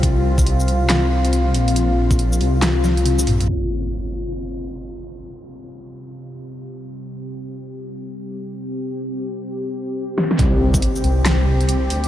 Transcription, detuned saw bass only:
0, 0, Header, 1, 2, 480
1, 0, Start_track
1, 0, Tempo, 431655
1, 37, Time_signature, 4, 2, 24, 8
1, 13425, End_track
2, 0, Start_track
2, 0, Title_t, "Detuned saw bass"
2, 0, Program_c, 0, 39
2, 34, Note_on_c, 0, 36, 96
2, 981, Note_off_c, 0, 36, 0
2, 996, Note_on_c, 0, 36, 97
2, 1702, Note_off_c, 0, 36, 0
2, 1717, Note_on_c, 0, 34, 95
2, 2662, Note_off_c, 0, 34, 0
2, 2678, Note_on_c, 0, 36, 102
2, 3143, Note_off_c, 0, 36, 0
2, 3156, Note_on_c, 0, 36, 98
2, 3622, Note_off_c, 0, 36, 0
2, 3636, Note_on_c, 0, 34, 96
2, 3861, Note_off_c, 0, 34, 0
2, 11555, Note_on_c, 0, 36, 93
2, 12021, Note_off_c, 0, 36, 0
2, 12277, Note_on_c, 0, 36, 100
2, 13222, Note_off_c, 0, 36, 0
2, 13237, Note_on_c, 0, 38, 99
2, 13425, Note_off_c, 0, 38, 0
2, 13425, End_track
0, 0, End_of_file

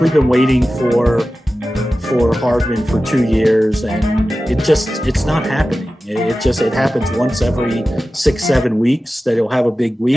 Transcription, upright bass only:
0, 0, Header, 1, 3, 480
1, 0, Start_track
1, 0, Tempo, 566572
1, 526, Time_signature, 4, 2, 24, 8
1, 7319, End_track
2, 0, Start_track
2, 0, Title_t, "Upright bass"
2, 0, Program_c, 0, 32
2, 184, Note_on_c, 0, 41, 81
2, 262, Note_off_c, 0, 41, 0
2, 421, Note_on_c, 0, 35, 91
2, 501, Note_off_c, 0, 35, 0
2, 525, Note_on_c, 0, 34, 107
2, 627, Note_off_c, 0, 34, 0
2, 900, Note_on_c, 0, 46, 103
2, 980, Note_off_c, 0, 46, 0
2, 1246, Note_on_c, 0, 44, 95
2, 1428, Note_off_c, 0, 44, 0
2, 1481, Note_on_c, 0, 46, 109
2, 1585, Note_off_c, 0, 46, 0
2, 1625, Note_on_c, 0, 41, 80
2, 1703, Note_off_c, 0, 41, 0
2, 1865, Note_on_c, 0, 38, 85
2, 1943, Note_off_c, 0, 38, 0
2, 1973, Note_on_c, 0, 34, 97
2, 2073, Note_off_c, 0, 34, 0
2, 2115, Note_on_c, 0, 34, 90
2, 2190, Note_off_c, 0, 34, 0
2, 2352, Note_on_c, 0, 38, 93
2, 2428, Note_off_c, 0, 38, 0
2, 2444, Note_on_c, 0, 29, 114
2, 2547, Note_off_c, 0, 29, 0
2, 2819, Note_on_c, 0, 41, 98
2, 2900, Note_off_c, 0, 41, 0
2, 3167, Note_on_c, 0, 39, 92
2, 3349, Note_off_c, 0, 39, 0
2, 3542, Note_on_c, 0, 41, 93
2, 3622, Note_off_c, 0, 41, 0
2, 3782, Note_on_c, 0, 36, 94
2, 3862, Note_off_c, 0, 36, 0
2, 4024, Note_on_c, 0, 41, 77
2, 4103, Note_off_c, 0, 41, 0
2, 4261, Note_on_c, 0, 30, 94
2, 4341, Note_off_c, 0, 30, 0
2, 4367, Note_on_c, 0, 29, 108
2, 4469, Note_off_c, 0, 29, 0
2, 4741, Note_on_c, 0, 41, 103
2, 4821, Note_off_c, 0, 41, 0
2, 5470, Note_on_c, 0, 41, 87
2, 5547, Note_off_c, 0, 41, 0
2, 5709, Note_on_c, 0, 45, 87
2, 5787, Note_off_c, 0, 45, 0
2, 5952, Note_on_c, 0, 41, 103
2, 6028, Note_off_c, 0, 41, 0
2, 6194, Note_on_c, 0, 30, 97
2, 6270, Note_off_c, 0, 30, 0
2, 6287, Note_on_c, 0, 29, 119
2, 6389, Note_off_c, 0, 29, 0
2, 6661, Note_on_c, 0, 41, 90
2, 6741, Note_off_c, 0, 41, 0
2, 7004, Note_on_c, 0, 39, 105
2, 7187, Note_off_c, 0, 39, 0
2, 7319, End_track
3, 0, Start_track
3, 0, Title_t, "Muted upright bass strokes"
3, 768, Note_on_c, 9, 29, 49
3, 852, Note_off_c, 9, 29, 0
3, 2695, Note_on_c, 9, 29, 46
3, 2779, Note_off_c, 9, 29, 0
3, 3406, Note_on_c, 9, 29, 47
3, 3491, Note_off_c, 9, 29, 0
3, 4610, Note_on_c, 9, 29, 52
3, 4695, Note_off_c, 9, 29, 0
3, 5338, Note_on_c, 9, 29, 45
3, 5423, Note_off_c, 9, 29, 0
3, 6534, Note_on_c, 9, 29, 51
3, 6618, Note_off_c, 9, 29, 0
3, 7245, Note_on_c, 9, 29, 44
3, 7319, Note_off_c, 9, 29, 0
3, 7319, End_track
0, 0, End_of_file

